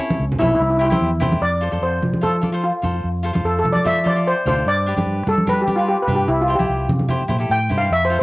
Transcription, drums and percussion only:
0.10 high conga medium
0.32 low conga medium
0.42 high conga medium
0.42 low conga medium
0.92 high conga medium
1.21 low conga medium
1.32 high conga medium
2.02 low conga medium
2.13 high conga medium
2.23 low conga medium
2.43 high conga medium
2.84 low conga medium
3.35 high conga medium
3.65 low conga medium
3.75 high conga medium
3.86 low conga medium
4.06 high conga medium
4.47 low conga medium
4.98 high conga medium
5.27 low conga medium
5.38 high conga medium
5.47 low conga medium
5.68 high conga medium
6.07 low conga medium
6.59 high conga medium
6.89 high conga medium
6.89 low conga medium
6.99 high conga medium
7.09 low conga medium
7.29 high conga medium
7.29 low conga medium
7.71 low conga medium

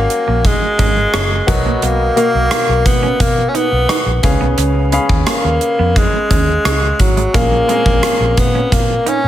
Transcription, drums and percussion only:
0.10 closed hi-hat medium
0.45 kick medium
0.45 closed hi-hat medium
0.79 kick medium
0.79 closed hi-hat medium
1.14 cross-stick loud
1.14 closed hi-hat medium
1.48 kick medium
1.48 closed hi-hat medium
1.82 closed hi-hat medium
2.17 closed hi-hat medium
2.51 cross-stick medium
2.51 closed hi-hat medium
2.86 kick medium
2.86 closed hi-hat medium
3.20 kick medium
3.20 closed hi-hat medium
3.55 closed hi-hat medium
3.89 cross-stick loud
3.89 closed hi-hat medium
4.23 kick medium
4.23 closed hi-hat medium
4.58 closed hi-hat medium
4.92 closed hi-hat medium
5.09 kick medium
5.27 cross-stick loud
5.27 closed hi-hat medium
5.61 closed hi-hat medium
5.96 kick medium
5.96 closed hi-hat medium
6.31 kick medium
6.31 closed hi-hat medium
6.65 cross-stick loud
6.65 closed hi-hat medium
6.99 kick medium
6.99 closed hi-hat medium
7.17 closed hi-hat soft
7.34 kick loud
7.34 closed hi-hat medium
7.69 closed hi-hat medium
7.86 kick medium
8.03 cross-stick loud
8.03 closed hi-hat medium
8.37 kick medium
8.37 closed hi-hat medium
8.72 kick medium
8.72 closed hi-hat medium
9.07 closed hi-hat medium

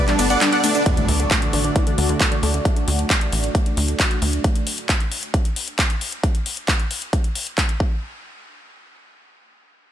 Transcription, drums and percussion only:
0.08 clap soft
0.08 closed hi-hat medium
0.19 open hi-hat loud
0.19 ride medium
0.19 shaker medium
0.30 closed hi-hat medium
0.30 shaker soft
0.41 clap loud
0.41 closed hi-hat medium
0.41 shaker soft
0.52 closed hi-hat medium
0.64 open hi-hat medium
0.64 ride medium
0.64 shaker medium
0.75 closed hi-hat medium
0.75 shaker soft
0.86 kick loud
0.86 closed hi-hat medium
0.97 closed hi-hat medium
1.08 open hi-hat loud
1.20 closed hi-hat medium
1.31 kick loud
1.31 clap loud
1.31 closed hi-hat medium
1.42 closed hi-hat medium
1.53 open hi-hat medium
1.64 closed hi-hat medium
1.76 kick loud
1.76 closed hi-hat medium
1.87 closed hi-hat medium
1.98 open hi-hat loud
2.09 closed hi-hat medium
2.20 kick loud
2.20 clap loud
2.20 closed hi-hat medium
2.32 closed hi-hat medium
2.43 open hi-hat medium
2.54 closed hi-hat medium
2.65 kick loud
2.65 closed hi-hat medium
2.76 closed hi-hat medium
2.88 open hi-hat loud
2.99 closed hi-hat medium
3.10 kick loud
3.10 clap loud
3.10 closed hi-hat medium
3.21 closed hi-hat medium
3.32 open hi-hat medium
3.44 closed hi-hat medium
3.55 kick loud
3.55 closed hi-hat medium
3.66 closed hi-hat soft
3.77 open hi-hat loud
3.88 closed hi-hat soft
4.00 kick loud
4.00 clap loud
4.00 closed hi-hat medium
4.11 closed hi-hat medium
4.22 open hi-hat medium
4.33 closed hi-hat soft
4.44 kick loud
4.44 closed hi-hat medium
4.56 closed hi-hat soft
4.67 open hi-hat loud
4.78 closed hi-hat soft
4.89 kick loud
4.89 clap loud
4.89 closed hi-hat medium
5.00 closed hi-hat soft
5.12 open hi-hat medium
5.23 closed hi-hat soft
5.34 kick loud
5.34 closed hi-hat medium
5.45 closed hi-hat soft
5.56 open hi-hat loud
5.68 closed hi-hat soft
5.79 kick loud
5.79 clap loud
5.79 closed hi-hat medium
5.90 closed hi-hat soft
6.01 open hi-hat medium
6.12 closed hi-hat soft
6.23 kick loud
6.23 closed hi-hat medium
6.35 closed hi-hat soft
6.46 open hi-hat loud
6.57 closed hi-hat soft
6.68 kick loud
6.68 clap loud
6.68 closed hi-hat medium
6.79 closed hi-hat soft
6.91 open hi-hat medium
7.02 closed hi-hat soft
7.13 kick loud
7.13 closed hi-hat medium
7.24 closed hi-hat soft
7.35 open hi-hat loud
7.47 closed hi-hat soft
7.58 kick loud
7.58 clap loud
7.58 closed hi-hat medium
7.69 closed hi-hat soft
7.80 kick loud

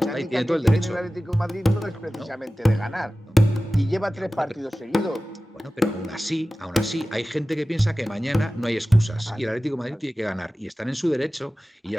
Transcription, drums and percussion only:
0.02 kendang high soft
0.67 kendang high medium
0.67 kendang low medium
0.84 kendang slap soft
1.33 kendang low soft
1.50 kendang slap soft
1.66 kendang high medium
1.66 kendang low medium
1.82 kendang slap soft
2.14 kendang slap soft
2.47 kendang slap soft
2.65 kendang high medium
2.65 kendang low medium
3.37 kendang high medium
3.37 kendang low medium
3.56 kendang slap soft
3.74 kendang low medium
4.32 kendang slap soft
4.73 kendang slap soft
4.95 kendang high medium
5.15 kendang slap soft
5.60 kendang slap soft
5.82 kendang high medium
6.05 kendang slap soft
6.51 kendang slap soft
6.76 kendang high medium
6.76 kendang low medium
7.01 kendang slap soft
7.52 kendang slap soft
7.79 kendang low medium
8.06 kendang slap soft
8.35 kendang high medium
8.35 kendang low soft
8.63 kendang slap soft
8.92 kendang low medium

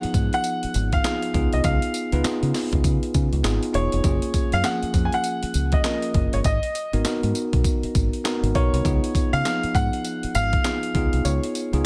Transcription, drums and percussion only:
0.03 closed hi-hat soft
0.14 kick medium
0.14 closed hi-hat medium
0.14 tambourine medium
0.33 closed hi-hat medium
0.44 closed hi-hat medium
0.44 tambourine medium
0.63 closed hi-hat medium
0.74 closed hi-hat medium
0.74 tambourine medium
0.92 kick medium
0.92 closed hi-hat soft
1.04 snare loud
1.04 clap medium
1.04 closed hi-hat medium
1.04 tambourine loud
1.22 closed hi-hat medium
1.34 kick medium
1.34 closed hi-hat medium
1.53 closed hi-hat medium
1.64 kick loud
1.64 closed hi-hat medium
1.64 tambourine medium
1.82 closed hi-hat medium
1.94 closed hi-hat medium
1.94 tambourine medium
2.12 closed hi-hat soft
2.24 snare loud
2.24 clap medium
2.24 closed hi-hat medium
2.24 tambourine loud
2.43 closed hi-hat soft
2.54 snare medium
2.54 open hi-hat medium
2.54 tambourine medium
2.73 kick loud
2.73 closed hi-hat medium
2.84 kick loud
2.84 closed hi-hat medium
2.84 tambourine medium
3.03 closed hi-hat medium
3.14 kick loud
3.14 closed hi-hat medium
3.14 tambourine medium
3.33 closed hi-hat soft
3.44 snare loud
3.44 clap medium
3.44 closed hi-hat medium
3.44 tambourine medium
3.63 closed hi-hat medium
3.74 closed hi-hat medium
3.92 closed hi-hat medium
4.04 kick loud
4.04 closed hi-hat medium
4.04 tambourine medium
4.22 closed hi-hat medium
4.34 kick medium
4.34 closed hi-hat medium
4.34 tambourine medium
4.52 closed hi-hat medium
4.64 snare loud
4.64 clap medium
4.64 closed hi-hat medium
4.64 tambourine loud
4.83 closed hi-hat medium
4.94 kick medium
4.94 closed hi-hat medium
4.94 tambourine medium
5.12 closed hi-hat medium
5.24 closed hi-hat medium
5.24 tambourine medium
5.43 closed hi-hat medium
5.54 closed hi-hat medium
5.54 tambourine medium
5.72 kick medium
5.72 closed hi-hat soft
5.84 snare loud
5.84 clap medium
5.84 closed hi-hat medium
5.84 tambourine loud
6.02 closed hi-hat medium
6.14 kick medium
6.14 closed hi-hat medium
6.33 closed hi-hat medium
6.44 kick loud
6.44 closed hi-hat medium
6.44 tambourine medium
6.63 closed hi-hat medium
6.75 closed hi-hat medium
6.75 tambourine medium
6.93 closed hi-hat soft
7.05 snare loud
7.05 clap medium
7.05 closed hi-hat medium
7.05 tambourine loud
7.23 closed hi-hat medium
7.35 closed hi-hat medium
7.35 tambourine medium
7.53 kick medium
7.53 closed hi-hat medium
7.64 kick loud
7.64 closed hi-hat medium
7.64 tambourine medium
7.83 closed hi-hat medium
7.95 kick loud
7.95 closed hi-hat medium
7.95 tambourine medium
8.13 closed hi-hat soft
8.25 snare loud
8.25 clap medium
8.25 closed hi-hat medium
8.25 tambourine loud
8.44 closed hi-hat medium
8.55 kick medium
8.55 closed hi-hat medium
8.74 closed hi-hat medium
8.85 kick loud
8.85 closed hi-hat medium
8.85 tambourine medium
9.04 closed hi-hat medium
9.15 kick loud
9.15 closed hi-hat medium
9.15 tambourine medium
9.34 closed hi-hat soft
9.45 snare loud
9.45 clap medium
9.45 closed hi-hat medium
9.45 tambourine loud
9.63 closed hi-hat soft
9.75 kick medium
9.75 closed hi-hat medium
9.75 tambourine medium
9.93 closed hi-hat medium
10.05 closed hi-hat medium
10.05 tambourine medium
10.23 closed hi-hat medium
10.35 closed hi-hat medium
10.35 tambourine medium
10.53 kick loud
10.53 closed hi-hat soft
10.64 snare loud
10.64 clap medium
10.64 closed hi-hat medium
10.64 tambourine loud
10.83 closed hi-hat medium
10.95 kick medium
10.95 closed hi-hat medium
11.13 closed hi-hat medium
11.25 closed hi-hat medium
11.25 tambourine medium
11.43 closed hi-hat medium
11.55 closed hi-hat medium
11.55 tambourine medium
11.73 closed hi-hat soft

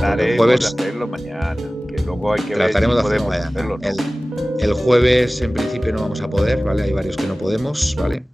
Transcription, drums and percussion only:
0.38 closed hi-hat medium
0.38 high conga medium
0.78 snare loud
0.78 clap medium
0.78 closed hi-hat medium
0.78 muted conga soft
1.02 muted conga soft
1.02 high conga medium
1.16 closed hi-hat medium
1.16 low conga medium
1.42 kick medium
1.42 snare soft
1.58 closed hi-hat medium
1.58 muted conga soft
1.82 muted conga soft
1.97 kick medium
1.97 closed hi-hat medium
1.97 high conga soft
2.22 high conga medium
2.37 snare loud
2.37 clap medium
2.37 closed hi-hat medium
2.37 high conga medium
2.62 muted conga soft
2.77 kick loud
2.77 closed hi-hat medium
2.77 low conga medium
3.17 closed hi-hat medium
3.17 muted conga soft
3.17 low conga medium
3.43 snare soft
3.43 muted conga soft
3.58 closed hi-hat medium
3.58 high conga medium
3.99 snare loud
3.99 clap medium
3.99 closed hi-hat medium
3.99 muted conga soft
4.22 muted conga soft
4.22 high conga medium
4.36 closed hi-hat medium
4.36 low conga medium
4.62 kick medium
4.62 snare soft
4.78 closed hi-hat medium
4.78 muted conga soft
5.01 kick medium
5.01 muted conga soft
5.17 closed hi-hat medium
5.17 high conga soft
5.42 kick medium
5.42 high conga medium
5.58 snare loud
5.58 clap medium
5.58 closed hi-hat medium
5.58 high conga medium
5.82 kick medium
5.82 muted conga soft
5.97 closed hi-hat medium
5.97 low conga medium
6.37 kick loud
6.37 closed hi-hat medium
6.37 muted conga soft
6.37 low conga medium
6.63 muted conga soft
6.78 closed hi-hat medium
6.78 high conga medium
7.02 closed hi-hat soft
7.18 snare loud
7.18 clap medium
7.18 closed hi-hat medium
7.42 muted conga soft
7.42 high conga medium
7.56 closed hi-hat medium
7.56 low conga medium
7.82 kick medium
7.98 closed hi-hat medium
7.98 muted conga soft

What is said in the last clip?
Porque el jueves. De hacerlo mañana, que luego hay que trataremos de hacerlo mañana. el, el jueves, en principio, no vamos a poder, ¿vale? Hay varios que no podemos, ¿vale?